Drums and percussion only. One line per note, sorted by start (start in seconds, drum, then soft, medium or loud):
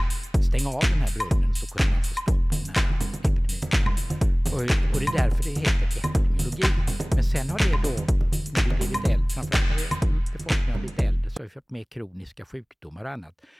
0.10 open hi-hat loud
0.10 shaker medium
0.23 closed hi-hat medium
0.23 shaker soft
0.34 kick loud
0.34 closed hi-hat medium
0.34 shaker soft
0.59 open hi-hat loud
0.59 shaker medium
0.72 closed hi-hat medium
0.72 shaker soft
0.83 kick loud
0.83 clap loud
0.83 closed hi-hat medium
0.83 shaker soft
1.07 open hi-hat loud
1.07 shaker medium
1.20 closed hi-hat medium
1.20 high woodblock medium
1.20 shaker soft
1.31 kick loud
1.31 closed hi-hat medium
1.31 shaker soft
1.55 open hi-hat loud
1.55 shaker medium
1.69 closed hi-hat medium
1.69 shaker soft
1.79 kick loud
1.79 clap loud
1.79 closed hi-hat soft
1.79 shaker soft
2.04 open hi-hat medium
2.04 shaker medium
2.17 closed hi-hat medium
2.17 high woodblock medium
2.17 shaker soft
2.28 kick loud
2.28 closed hi-hat medium
2.28 muted conga medium
2.28 shaker soft
2.52 open hi-hat loud
2.52 high conga medium
2.52 shaker medium
2.65 closed hi-hat medium
2.65 shaker soft
2.76 kick loud
2.76 clap loud
2.76 closed hi-hat medium
2.76 muted conga medium
2.76 high woodblock medium
2.76 shaker soft
2.89 high conga medium
3.00 open hi-hat loud
3.00 low conga medium
3.00 shaker medium
3.13 closed hi-hat medium
3.13 muted conga medium
3.13 shaker soft
3.25 kick loud
3.25 closed hi-hat medium
3.25 high conga medium
3.25 shaker soft
3.49 open hi-hat loud
3.49 shaker medium
3.62 closed hi-hat medium
3.62 muted conga medium
3.62 high conga medium
3.62 shaker soft
3.73 kick loud
3.73 clap loud
3.73 closed hi-hat soft
3.73 shaker soft
3.86 low conga loud
3.86 high woodblock medium
3.97 open hi-hat medium
3.97 muted conga medium
3.97 shaker medium
4.10 closed hi-hat soft
4.10 high conga medium
4.10 shaker soft
4.21 kick loud
4.21 closed hi-hat medium
4.21 shaker soft
4.46 open hi-hat loud
4.46 muted conga medium
4.46 high conga medium
4.46 shaker medium
4.59 closed hi-hat medium
4.59 shaker soft
4.70 kick loud
4.70 clap loud
4.70 closed hi-hat medium
4.70 shaker soft
4.83 muted conga soft
4.83 high conga medium
4.93 open hi-hat medium
4.93 low conga medium
4.93 shaker medium
5.07 closed hi-hat medium
5.07 low conga medium
5.07 high woodblock medium
5.07 shaker soft
5.18 kick loud
5.18 closed hi-hat medium
5.18 high conga medium
5.18 shaker soft
5.31 muted conga medium
5.42 open hi-hat loud
5.42 shaker medium
5.55 closed hi-hat medium
5.55 high conga medium
5.55 shaker soft
5.66 kick loud
5.66 clap loud
5.66 closed hi-hat soft
5.66 muted conga medium
5.66 shaker soft
5.91 open hi-hat medium
5.91 shaker medium
6.04 closed hi-hat soft
6.04 high conga medium
6.04 high woodblock medium
6.04 shaker soft
6.15 kick loud
6.15 closed hi-hat medium
6.15 muted conga medium
6.15 shaker soft
6.39 open hi-hat loud
6.39 high conga medium
6.39 shaker medium
6.52 closed hi-hat medium
6.52 muted conga medium
6.52 shaker soft
6.63 kick loud
6.63 clap loud
6.63 closed hi-hat medium
6.63 high woodblock medium
6.63 shaker soft
6.77 high conga medium
6.87 open hi-hat medium
6.87 low conga loud
6.87 shaker medium
7.00 closed hi-hat medium
7.00 muted conga medium
7.00 shaker soft
7.12 kick loud
7.12 closed hi-hat medium
7.12 high conga loud
7.12 shaker soft
7.36 open hi-hat loud
7.36 muted conga medium
7.36 shaker medium
7.49 closed hi-hat medium
7.49 high conga medium
7.49 shaker soft
7.60 kick loud
7.60 clap loud
7.60 closed hi-hat soft
7.60 shaker soft
7.73 low conga medium
7.73 high woodblock medium
7.84 open hi-hat medium
7.84 muted conga medium
7.84 shaker medium
7.97 closed hi-hat medium
7.97 high conga medium
7.97 shaker soft
8.08 kick loud
8.08 closed hi-hat medium
8.08 shaker soft
8.21 muted conga medium
8.32 open hi-hat loud
8.32 high conga medium
8.32 shaker medium
8.46 closed hi-hat medium
8.46 shaker soft
8.57 kick loud
8.57 clap loud
8.57 closed hi-hat medium
8.57 shaker soft
8.70 muted conga medium
8.70 high conga medium
8.81 open hi-hat medium
8.81 low conga loud
8.81 shaker medium
8.94 closed hi-hat medium
8.94 low conga medium
8.94 high woodblock medium
8.94 shaker soft
9.05 kick loud
9.05 closed hi-hat medium
9.05 muted conga medium
9.05 high conga medium
9.05 shaker soft
9.30 open hi-hat loud
9.30 shaker medium
9.42 closed hi-hat medium
9.42 high conga medium
9.42 shaker soft
9.53 kick loud
9.53 clap loud
9.53 closed hi-hat soft
9.53 muted conga medium
9.53 shaker soft
9.78 open hi-hat medium
9.78 shaker medium
9.91 closed hi-hat medium
9.91 muted conga medium
9.91 high conga medium
9.91 high woodblock medium
9.91 shaker soft
10.02 kick loud
10.02 closed hi-hat medium
10.02 muted conga medium
10.26 closed hi-hat medium
10.39 closed hi-hat medium
10.39 high conga soft
10.50 kick loud
10.50 clap loud
10.50 closed hi-hat medium
10.50 muted conga medium
10.75 low conga medium
10.88 closed hi-hat soft
10.88 muted conga soft
10.99 kick loud
10.99 closed hi-hat medium